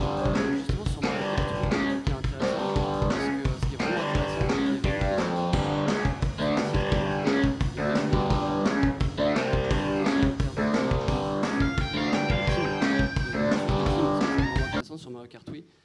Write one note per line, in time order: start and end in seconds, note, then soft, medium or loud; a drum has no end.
0.00 0.31 G2 medium
0.00 0.33 G2 medium
0.00 0.33 D3 medium
0.00 0.33 G3 loud
0.17 open hi-hat medium
0.26 kick medium
0.34 0.50 C#2 medium
0.34 0.51 C#3 medium
0.34 0.51 G#3 medium
0.34 0.51 C#4 medium
0.34 snare loud
0.34 open hi-hat medium
0.53 open hi-hat medium
0.69 kick loud
0.69 open hi-hat medium
0.86 kick medium
0.86 open hi-hat medium
1.03 1.20 C2 medium
1.03 1.19 C3 medium
1.03 1.19 G3 medium
1.03 1.20 C4 loud
1.03 snare loud
1.03 open hi-hat medium
1.19 1.34 G2 medium
1.19 1.36 G2 loud
1.19 1.34 D3 medium
1.19 1.35 G3 loud
1.19 open hi-hat medium
1.35 1.71 G2 medium
1.35 1.70 G2 medium
1.35 1.71 D3 loud
1.35 1.71 G3 medium
1.35 kick loud
1.35 open hi-hat medium
1.55 open hi-hat medium
1.63 kick medium
1.71 1.88 C#2 medium
1.71 1.89 C#3 medium
1.71 1.89 G#3 medium
1.71 1.89 C#4 medium
1.71 snare loud
1.71 open hi-hat medium
1.89 open hi-hat medium
2.06 kick loud
2.06 open hi-hat medium
2.24 kick medium
2.24 open hi-hat medium
2.40 2.56 C2 medium
2.40 2.58 C3 medium
2.40 2.58 G3 medium
2.40 2.58 C4 loud
2.40 snare loud
2.40 open hi-hat medium
2.57 2.74 G2 loud
2.57 2.74 G2 medium
2.57 2.75 D3 medium
2.57 2.75 G3 loud
2.57 open hi-hat medium
2.67 snare soft
2.75 3.10 G2 medium
2.75 3.08 G2 medium
2.75 3.10 D3 medium
2.75 3.10 G3 loud
2.75 kick loud
2.75 open hi-hat medium
2.93 open hi-hat medium
3.02 kick medium
3.09 3.26 C#2 medium
3.09 3.28 C#3 medium
3.09 3.28 G#3 medium
3.09 3.28 C#4 loud
3.09 snare loud
3.09 open hi-hat medium
3.28 open hi-hat medium
3.44 kick loud
3.44 open hi-hat medium
3.62 kick medium
3.62 open hi-hat medium
3.79 3.96 C2 loud
3.79 3.97 C3 medium
3.79 3.96 G3 loud
3.79 3.97 C4 loud
3.79 snare loud
3.79 open hi-hat medium
3.96 4.13 G2 medium
3.96 4.14 G2 loud
3.96 4.13 D3 medium
3.96 4.14 G3 loud
3.96 open hi-hat medium
4.06 snare soft
4.14 4.49 G2 medium
4.14 4.47 G2 medium
4.14 4.48 D3 medium
4.14 4.49 G3 medium
4.14 kick loud
4.14 open hi-hat medium
4.33 open hi-hat medium
4.41 kick medium
4.48 4.65 C#2 medium
4.48 4.66 C#3 medium
4.48 4.67 G#3 loud
4.48 4.67 C#4 loud
4.48 snare loud
4.48 open hi-hat medium
4.66 open hi-hat medium
4.83 5.16 G2 medium
4.83 5.19 G3 medium
4.83 5.19 D4 medium
4.83 5.19 G4 loud
4.83 kick loud
4.83 open hi-hat medium
5.01 kick medium
5.01 open hi-hat medium
5.17 5.50 F2 loud
5.17 5.53 F3 loud
5.17 5.53 C4 medium
5.17 5.53 F4 medium
5.17 snare loud
5.17 open hi-hat medium
5.36 open hi-hat medium
5.53 5.87 G2 medium
5.53 5.85 G2 loud
5.53 5.87 D3 medium
5.53 5.88 G3 medium
5.53 kick loud
5.53 crash loud
5.86 6.03 C#2 loud
5.86 6.05 C#3 medium
5.86 6.05 G#3 loud
5.86 6.05 C#4 loud
5.86 snare loud
5.86 open hi-hat medium
6.05 kick medium
6.21 kick loud
6.21 open hi-hat medium
6.38 6.55 D2 loud
6.38 6.56 D3 medium
6.38 6.57 A3 medium
6.38 6.57 D4 loud
6.56 6.73 G2 medium
6.56 6.71 G2 medium
6.56 6.71 D3 medium
6.56 snare loud
6.56 open hi-hat medium
6.73 6.89 G2 medium
6.73 6.91 G2 loud
6.73 6.90 D3 loud
6.73 6.90 G3 loud
6.73 kick medium
6.90 7.25 G2 medium
6.90 7.24 G2 loud
6.90 7.24 D3 medium
6.90 7.25 G3 loud
6.90 kick loud
6.90 open hi-hat medium
7.24 7.43 C#2 loud
7.24 7.42 C#3 loud
7.24 7.43 G#3 loud
7.24 7.43 C#4 loud
7.24 snare loud
7.24 open hi-hat medium
7.44 kick medium
7.60 kick loud
7.60 open hi-hat medium
7.77 7.94 D2 medium
7.77 7.94 D3 medium
7.77 7.95 A3 medium
7.77 7.96 D4 loud
7.95 8.09 G2 medium
7.95 8.12 G2 medium
7.95 8.10 D3 medium
7.95 snare loud
7.95 open hi-hat medium
8.12 8.29 G2 medium
8.12 8.29 G2 loud
8.12 8.29 D3 loud
8.12 8.30 G3 loud
8.12 kick medium
8.30 8.65 G2 loud
8.30 8.63 G2 loud
8.30 8.65 D3 medium
8.30 8.65 G3 loud
8.30 kick loud
8.30 open hi-hat medium
8.65 8.81 C#2 loud
8.65 8.82 C#3 medium
8.65 8.83 G#3 loud
8.65 8.83 C#4 loud
8.65 snare loud
8.65 open hi-hat medium
8.83 kick medium
9.00 kick loud
9.00 open hi-hat medium
9.17 9.34 D2 loud
9.17 9.34 D3 medium
9.17 9.35 A3 medium
9.17 9.35 D4 loud
9.35 9.67 C2 loud
9.35 9.69 C3 loud
9.35 9.69 G3 loud
9.35 9.70 C4 loud
9.35 snare loud
9.35 open hi-hat medium
9.53 kick medium
9.63 snare soft
9.70 10.04 G2 loud
9.70 10.02 G2 medium
9.70 10.04 D3 medium
9.70 10.04 G3 loud
9.70 kick loud
9.70 open hi-hat medium
10.04 10.20 C#2 loud
10.04 10.21 C#3 medium
10.04 10.21 G#3 loud
10.04 10.22 C#4 loud
10.04 snare loud
10.04 open hi-hat medium
10.23 kick medium
10.39 kick loud
10.39 open hi-hat medium
10.56 10.72 D2 medium
10.56 10.73 D3 medium
10.56 10.74 A3 loud
10.56 10.74 D4 loud
10.73 11.05 C2 loud
10.73 11.08 C3 medium
10.73 11.08 G3 loud
10.73 11.08 C4 loud
10.73 snare loud
10.73 open hi-hat medium
10.91 kick medium
10.99 snare soft
11.08 11.43 G2 loud
11.08 11.41 G2 loud
11.08 11.43 D3 loud
11.08 11.43 G3 medium
11.08 kick loud
11.08 open hi-hat medium
11.43 11.59 C#2 medium
11.43 11.60 C#3 loud
11.43 11.60 G#3 loud
11.43 11.61 C#4 loud
11.43 snare loud
11.43 open hi-hat medium
11.60 11.81 F5 loud
11.60 kick medium
11.77 11.97 G5 loud
11.77 kick loud
11.77 open hi-hat medium
11.94 12.12 D2 medium
11.94 12.11 D3 medium
11.94 12.12 A3 medium
11.94 12.12 D4 loud
11.94 12.14 F5 medium
12.12 12.26 G2 medium
12.12 12.29 G2 medium
12.12 12.26 D3 medium
12.12 12.31 G5 medium
12.12 snare loud
12.12 open hi-hat medium
12.28 12.45 G2 medium
12.28 12.46 G2 loud
12.28 12.46 D3 medium
12.28 12.47 G3 loud
12.28 12.49 F5 medium
12.28 kick medium
12.40 snare soft
12.46 12.81 G2 medium
12.46 12.80 G2 medium
12.46 12.81 D3 medium
12.46 12.81 G3 loud
12.46 12.64 G5 loud
12.46 kick loud
12.46 open hi-hat medium
12.66 13.33 G5 loud
12.81 12.98 C#2 medium
12.81 12.99 C#3 medium
12.81 12.99 G#3 loud
12.81 12.99 C#4 loud
12.81 snare loud
12.81 open hi-hat medium
12.99 kick medium
13.16 kick loud
13.16 open hi-hat medium
13.33 13.50 D2 loud
13.33 13.50 D3 medium
13.33 13.51 A3 medium
13.33 13.51 D4 loud
13.51 13.65 G2 medium
13.51 13.68 G2 medium
13.51 13.65 D3 medium
13.51 snare loud
13.51 open hi-hat medium
13.67 13.84 G2 medium
13.67 13.85 G2 loud
13.67 13.85 D3 loud
13.67 13.85 G3 loud
13.67 kick medium
13.77 snare soft
13.86 14.20 G2 medium
13.86 14.19 G2 loud
13.86 14.19 D3 loud
13.86 14.20 G3 medium
13.86 kick loud
13.86 open hi-hat medium
14.19 14.38 C#2 loud
14.19 14.37 C#3 medium
14.19 14.37 G#3 medium
14.19 14.37 C#4 loud
14.19 snare loud
14.19 open hi-hat medium
14.38 14.56 A#5 loud
14.38 kick medium
14.55 14.74 G5 loud
14.55 kick loud
14.55 open hi-hat medium
14.73 14.80 D2 loud
14.73 14.80 D3 medium
14.73 14.80 A3 medium
14.73 14.80 D4 loud
14.73 14.80 F5 medium